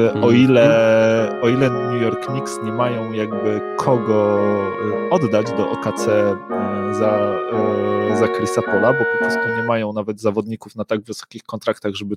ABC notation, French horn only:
X:1
M:3/4
L:1/8
Q:1/4=56
K:Db
V:1 name="French horn" clef=bass
A, A, A, A, A, A, | A, A, A, A, A, A, | B, B, B, B, B, B, |]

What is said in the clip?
o mhm. ile, o ile New York Knicks nie mają jakby kogo e, oddać do OKC za, za Chrisa Pola, bo po prostu nie mają nawet zawodników na tak wysokich kontraktach, żeby